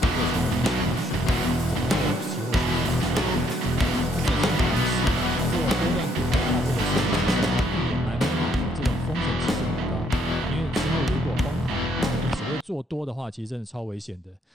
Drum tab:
HH |o-o-o-o-o-o-o-o-|o-o-o-o-o-o-o-o-|o-o-o-o-o-o-----|o---o---o---o---|
SD |----o-------o---|---oo-o-----o---|----o-------oooo|----o-------o---|
BD |o-------o-------|o-------o--o-o--|o-------o-------|o-----o-o-------|

HH |o---o---o---o---|
SD |----o-------o---|
BD |o-----o-o-------|